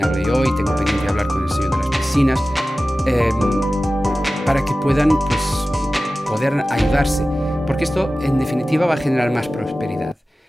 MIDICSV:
0, 0, Header, 1, 7, 480
1, 0, Start_track
1, 0, Key_signature, -3, "minor"
1, 0, Tempo, 422535
1, 35, Time_signature, 4, 2, 24, 8
1, 11494, End_track
2, 0, Start_track
2, 0, Title_t, "Grand piano"
2, 0, Program_c, 0, 0
2, 33, Note_on_c, 0, 89, 112
2, 237, Note_off_c, 0, 89, 0
2, 279, Note_on_c, 0, 87, 84
2, 481, Note_off_c, 0, 87, 0
2, 517, Note_on_c, 0, 84, 94
2, 720, Note_off_c, 0, 84, 0
2, 754, Note_on_c, 0, 86, 86
2, 1206, Note_off_c, 0, 86, 0
2, 1235, Note_on_c, 0, 87, 83
2, 1439, Note_off_c, 0, 87, 0
2, 1474, Note_on_c, 0, 86, 89
2, 1678, Note_off_c, 0, 86, 0
2, 1715, Note_on_c, 0, 87, 82
2, 1919, Note_off_c, 0, 87, 0
2, 1955, Note_on_c, 0, 84, 113
2, 2158, Note_off_c, 0, 84, 0
2, 2197, Note_on_c, 0, 84, 82
2, 2399, Note_off_c, 0, 84, 0
2, 2434, Note_on_c, 0, 86, 81
2, 2638, Note_off_c, 0, 86, 0
2, 2674, Note_on_c, 0, 83, 90
2, 2878, Note_off_c, 0, 83, 0
2, 2916, Note_on_c, 0, 84, 97
2, 3119, Note_off_c, 0, 84, 0
2, 3157, Note_on_c, 0, 86, 84
2, 3607, Note_off_c, 0, 86, 0
2, 3636, Note_on_c, 0, 84, 92
2, 3839, Note_off_c, 0, 84, 0
2, 3875, Note_on_c, 0, 86, 102
2, 4078, Note_off_c, 0, 86, 0
2, 4114, Note_on_c, 0, 83, 83
2, 4318, Note_off_c, 0, 83, 0
2, 4358, Note_on_c, 0, 79, 81
2, 4560, Note_off_c, 0, 79, 0
2, 4594, Note_on_c, 0, 83, 86
2, 5046, Note_off_c, 0, 83, 0
2, 5076, Note_on_c, 0, 84, 85
2, 5279, Note_off_c, 0, 84, 0
2, 5315, Note_on_c, 0, 83, 79
2, 5518, Note_off_c, 0, 83, 0
2, 5555, Note_on_c, 0, 86, 76
2, 5758, Note_off_c, 0, 86, 0
2, 5795, Note_on_c, 0, 83, 107
2, 5998, Note_off_c, 0, 83, 0
2, 6035, Note_on_c, 0, 83, 83
2, 6239, Note_off_c, 0, 83, 0
2, 6275, Note_on_c, 0, 86, 79
2, 6478, Note_off_c, 0, 86, 0
2, 6517, Note_on_c, 0, 83, 85
2, 6720, Note_off_c, 0, 83, 0
2, 6754, Note_on_c, 0, 86, 90
2, 7093, Note_off_c, 0, 86, 0
2, 7114, Note_on_c, 0, 83, 77
2, 7453, Note_off_c, 0, 83, 0
2, 7476, Note_on_c, 0, 79, 86
2, 7679, Note_off_c, 0, 79, 0
2, 7715, Note_on_c, 0, 79, 84
2, 9110, Note_off_c, 0, 79, 0
2, 11494, End_track
3, 0, Start_track
3, 0, Title_t, "Tine electric piano"
3, 0, Program_c, 1, 4
3, 20, Note_on_c, 1, 62, 77
3, 36, Note_on_c, 1, 51, 60
3, 52, Note_on_c, 1, 72, 74
3, 255, Control_c, 1, 64, 127
3, 3822, Note_off_c, 1, 62, 0
3, 3830, Note_off_c, 1, 51, 0
3, 3838, Note_off_c, 1, 72, 0
3, 3861, Note_on_c, 1, 55, 76
3, 3878, Note_on_c, 1, 62, 67
3, 3890, Control_c, 1, 64, 0
3, 3894, Note_on_c, 1, 71, 78
3, 4109, Control_c, 1, 64, 127
3, 7663, Note_off_c, 1, 55, 0
3, 7669, Note_off_c, 1, 62, 0
3, 7679, Note_off_c, 1, 71, 0
3, 7682, Note_on_c, 1, 62, 87
3, 7715, Note_on_c, 1, 51, 81
3, 7729, Control_c, 1, 64, 0
3, 7747, Note_on_c, 1, 72, 100
3, 7936, Control_c, 1, 64, 127
3, 11494, Note_off_c, 1, 51, 0
3, 11494, Note_off_c, 1, 62, 0
3, 11494, Note_off_c, 1, 72, 0
3, 11494, End_track
4, 0, Start_track
4, 0, Title_t, "Analog synth pad"
4, 0, Program_c, 2, 89
4, 37, Note_on_c, 2, 48, 83
4, 37, Note_on_c, 2, 60, 74
4, 37, Note_on_c, 2, 67, 74
4, 37, Note_on_c, 2, 74, 92
4, 3838, Note_off_c, 2, 48, 0
4, 3838, Note_off_c, 2, 60, 0
4, 3875, Note_on_c, 2, 50, 83
4, 3876, Note_on_c, 2, 59, 75
4, 7671, Note_off_c, 2, 67, 0
4, 7671, Note_off_c, 2, 74, 0
4, 7677, Note_off_c, 2, 50, 0
4, 7677, Note_off_c, 2, 59, 0
4, 7716, Note_on_c, 2, 67, 74
4, 7717, Note_on_c, 2, 48, 81
4, 7717, Note_on_c, 2, 60, 76
4, 7717, Note_on_c, 2, 74, 90
4, 11494, Note_off_c, 2, 48, 0
4, 11494, Note_off_c, 2, 60, 0
4, 11494, Note_off_c, 2, 67, 0
4, 11494, Note_off_c, 2, 74, 0
4, 11494, End_track
5, 0, Start_track
5, 0, Title_t, "Brass ensemble"
5, 0, Program_c, 3, 61
5, 35, Note_on_c, 3, 31, 78
5, 35, Note_on_c, 3, 39, 85
5, 35, Note_on_c, 3, 50, 95
5, 137, Note_off_c, 3, 31, 0
5, 137, Note_off_c, 3, 39, 0
5, 137, Note_off_c, 3, 50, 0
5, 755, Note_on_c, 3, 31, 86
5, 755, Note_on_c, 3, 39, 97
5, 755, Note_on_c, 3, 50, 109
5, 1211, Note_off_c, 3, 31, 0
5, 1211, Note_off_c, 3, 39, 0
5, 1211, Note_off_c, 3, 50, 0
5, 3876, Note_on_c, 3, 35, 83
5, 3876, Note_on_c, 3, 43, 84
5, 3876, Note_on_c, 3, 50, 89
5, 3978, Note_off_c, 3, 35, 0
5, 3978, Note_off_c, 3, 43, 0
5, 3978, Note_off_c, 3, 50, 0
5, 4595, Note_on_c, 3, 35, 103
5, 4595, Note_on_c, 3, 43, 100
5, 4595, Note_on_c, 3, 50, 118
5, 5051, Note_off_c, 3, 35, 0
5, 5051, Note_off_c, 3, 43, 0
5, 5051, Note_off_c, 3, 50, 0
5, 7715, Note_on_c, 3, 31, 94
5, 7715, Note_on_c, 3, 39, 92
5, 7715, Note_on_c, 3, 50, 100
5, 11494, Note_off_c, 3, 31, 0
5, 11494, Note_off_c, 3, 39, 0
5, 11494, Note_off_c, 3, 50, 0
5, 11494, End_track
6, 0, Start_track
6, 0, Title_t, "808-style bass"
6, 0, Program_c, 4, 38
6, 36, Note_on_c, 4, 36, 110
6, 496, Note_off_c, 4, 36, 0
6, 517, Note_on_c, 4, 36, 105
6, 747, Note_off_c, 4, 36, 0
6, 756, Note_on_c, 4, 36, 109
6, 1216, Note_off_c, 4, 36, 0
6, 1236, Note_on_c, 4, 36, 104
6, 1596, Note_on_c, 4, 39, 98
6, 1613, Note_off_c, 4, 36, 0
6, 1710, Note_off_c, 4, 39, 0
6, 1716, Note_on_c, 4, 36, 104
6, 1946, Note_off_c, 4, 36, 0
6, 1956, Note_on_c, 4, 36, 112
6, 2186, Note_off_c, 4, 36, 0
6, 2197, Note_on_c, 4, 36, 108
6, 2427, Note_off_c, 4, 36, 0
6, 2436, Note_on_c, 4, 36, 112
6, 2666, Note_off_c, 4, 36, 0
6, 2677, Note_on_c, 4, 36, 105
6, 2906, Note_off_c, 4, 36, 0
6, 3157, Note_on_c, 4, 36, 104
6, 3387, Note_off_c, 4, 36, 0
6, 3396, Note_on_c, 4, 36, 106
6, 3626, Note_off_c, 4, 36, 0
6, 3636, Note_on_c, 4, 36, 107
6, 3866, Note_off_c, 4, 36, 0
6, 3877, Note_on_c, 4, 31, 113
6, 4337, Note_off_c, 4, 31, 0
6, 4357, Note_on_c, 4, 31, 107
6, 4587, Note_off_c, 4, 31, 0
6, 4596, Note_on_c, 4, 31, 103
6, 4826, Note_off_c, 4, 31, 0
6, 5077, Note_on_c, 4, 31, 100
6, 5307, Note_off_c, 4, 31, 0
6, 5556, Note_on_c, 4, 31, 106
6, 5786, Note_off_c, 4, 31, 0
6, 5795, Note_on_c, 4, 31, 113
6, 6025, Note_off_c, 4, 31, 0
6, 6035, Note_on_c, 4, 31, 107
6, 6266, Note_off_c, 4, 31, 0
6, 6275, Note_on_c, 4, 31, 108
6, 6506, Note_off_c, 4, 31, 0
6, 6514, Note_on_c, 4, 31, 110
6, 6755, Note_off_c, 4, 31, 0
6, 7716, Note_on_c, 4, 36, 113
6, 9590, Note_off_c, 4, 36, 0
6, 11494, End_track
7, 0, Start_track
7, 0, Title_t, "Drums"
7, 35, Note_on_c, 9, 42, 79
7, 149, Note_off_c, 9, 42, 0
7, 156, Note_on_c, 9, 42, 66
7, 269, Note_off_c, 9, 42, 0
7, 275, Note_on_c, 9, 42, 79
7, 389, Note_off_c, 9, 42, 0
7, 395, Note_on_c, 9, 42, 61
7, 509, Note_off_c, 9, 42, 0
7, 515, Note_on_c, 9, 42, 74
7, 629, Note_off_c, 9, 42, 0
7, 755, Note_on_c, 9, 42, 81
7, 868, Note_off_c, 9, 42, 0
7, 875, Note_on_c, 9, 42, 61
7, 989, Note_off_c, 9, 42, 0
7, 995, Note_on_c, 9, 39, 126
7, 995, Note_on_c, 9, 42, 85
7, 1109, Note_off_c, 9, 39, 0
7, 1109, Note_off_c, 9, 42, 0
7, 1115, Note_on_c, 9, 42, 57
7, 1228, Note_off_c, 9, 42, 0
7, 1235, Note_on_c, 9, 42, 86
7, 1349, Note_off_c, 9, 42, 0
7, 1355, Note_on_c, 9, 42, 64
7, 1469, Note_off_c, 9, 42, 0
7, 1475, Note_on_c, 9, 42, 72
7, 1589, Note_off_c, 9, 42, 0
7, 1836, Note_on_c, 9, 42, 58
7, 1949, Note_off_c, 9, 42, 0
7, 1956, Note_on_c, 9, 42, 57
7, 2069, Note_off_c, 9, 42, 0
7, 2076, Note_on_c, 9, 42, 65
7, 2190, Note_off_c, 9, 42, 0
7, 2196, Note_on_c, 9, 39, 97
7, 2196, Note_on_c, 9, 42, 78
7, 2309, Note_off_c, 9, 42, 0
7, 2310, Note_off_c, 9, 39, 0
7, 2316, Note_on_c, 9, 42, 64
7, 2429, Note_off_c, 9, 42, 0
7, 2435, Note_on_c, 9, 42, 73
7, 2549, Note_off_c, 9, 42, 0
7, 2676, Note_on_c, 9, 46, 80
7, 2789, Note_off_c, 9, 46, 0
7, 2796, Note_on_c, 9, 42, 61
7, 2909, Note_off_c, 9, 42, 0
7, 2916, Note_on_c, 9, 39, 124
7, 2916, Note_on_c, 9, 42, 86
7, 3029, Note_off_c, 9, 42, 0
7, 3030, Note_off_c, 9, 39, 0
7, 3036, Note_on_c, 9, 42, 57
7, 3149, Note_off_c, 9, 42, 0
7, 3156, Note_on_c, 9, 42, 87
7, 3269, Note_off_c, 9, 42, 0
7, 3276, Note_on_c, 9, 42, 63
7, 3390, Note_off_c, 9, 42, 0
7, 3396, Note_on_c, 9, 42, 74
7, 3509, Note_off_c, 9, 42, 0
7, 3756, Note_on_c, 9, 42, 58
7, 3869, Note_off_c, 9, 42, 0
7, 3875, Note_on_c, 9, 42, 57
7, 3989, Note_off_c, 9, 42, 0
7, 3996, Note_on_c, 9, 42, 67
7, 4109, Note_off_c, 9, 42, 0
7, 4116, Note_on_c, 9, 42, 76
7, 4229, Note_off_c, 9, 42, 0
7, 4236, Note_on_c, 9, 42, 61
7, 4349, Note_off_c, 9, 42, 0
7, 4356, Note_on_c, 9, 42, 71
7, 4470, Note_off_c, 9, 42, 0
7, 4596, Note_on_c, 9, 42, 84
7, 4710, Note_off_c, 9, 42, 0
7, 4716, Note_on_c, 9, 42, 61
7, 4830, Note_off_c, 9, 42, 0
7, 4836, Note_on_c, 9, 39, 127
7, 4836, Note_on_c, 9, 42, 83
7, 4950, Note_off_c, 9, 39, 0
7, 4950, Note_off_c, 9, 42, 0
7, 4956, Note_on_c, 9, 42, 59
7, 5070, Note_off_c, 9, 42, 0
7, 5076, Note_on_c, 9, 42, 86
7, 5190, Note_off_c, 9, 42, 0
7, 5197, Note_on_c, 9, 42, 61
7, 5310, Note_off_c, 9, 42, 0
7, 5316, Note_on_c, 9, 42, 73
7, 5430, Note_off_c, 9, 42, 0
7, 5676, Note_on_c, 9, 42, 58
7, 5790, Note_off_c, 9, 42, 0
7, 5796, Note_on_c, 9, 42, 56
7, 5909, Note_off_c, 9, 42, 0
7, 5916, Note_on_c, 9, 42, 64
7, 6030, Note_off_c, 9, 42, 0
7, 6036, Note_on_c, 9, 39, 91
7, 6036, Note_on_c, 9, 42, 78
7, 6149, Note_off_c, 9, 42, 0
7, 6150, Note_off_c, 9, 39, 0
7, 6155, Note_on_c, 9, 42, 64
7, 6269, Note_off_c, 9, 42, 0
7, 6275, Note_on_c, 9, 42, 45
7, 6356, Note_off_c, 9, 42, 0
7, 6356, Note_on_c, 9, 42, 60
7, 6436, Note_off_c, 9, 42, 0
7, 6436, Note_on_c, 9, 42, 71
7, 6516, Note_on_c, 9, 46, 81
7, 6550, Note_off_c, 9, 42, 0
7, 6629, Note_off_c, 9, 46, 0
7, 6636, Note_on_c, 9, 42, 60
7, 6749, Note_off_c, 9, 42, 0
7, 6755, Note_on_c, 9, 42, 80
7, 6756, Note_on_c, 9, 39, 127
7, 6869, Note_off_c, 9, 39, 0
7, 6869, Note_off_c, 9, 42, 0
7, 6875, Note_on_c, 9, 42, 57
7, 6989, Note_off_c, 9, 42, 0
7, 6995, Note_on_c, 9, 42, 86
7, 7109, Note_off_c, 9, 42, 0
7, 7115, Note_on_c, 9, 42, 63
7, 7229, Note_off_c, 9, 42, 0
7, 7235, Note_on_c, 9, 42, 73
7, 7349, Note_off_c, 9, 42, 0
7, 7595, Note_on_c, 9, 42, 67
7, 7709, Note_off_c, 9, 42, 0
7, 7715, Note_on_c, 9, 36, 103
7, 7715, Note_on_c, 9, 38, 108
7, 7715, Note_on_c, 9, 39, 90
7, 7828, Note_off_c, 9, 38, 0
7, 7828, Note_off_c, 9, 39, 0
7, 7829, Note_off_c, 9, 36, 0
7, 11494, End_track
0, 0, End_of_file